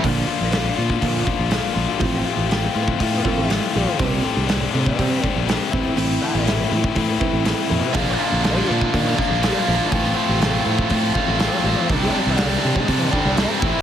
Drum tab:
HH |o---o---o---o---|o---o---o---o---|o---o---o---o---|o---o---o---o---|
SD |----o-------o---|----o-------o---|----o-------o---|----o-------o---|
BD |o------oo-o-----|o------oo-o-----|o------oo-o---o-|-------oo-o-----|

HH |o---o---o---o---|o---o---o---o---|o---o---o---o---|
SD |----o-------o---|----o-------o---|----o-------o---|
BD |o------oo-o-----|o------oo-o-----|o------oo-o---o-|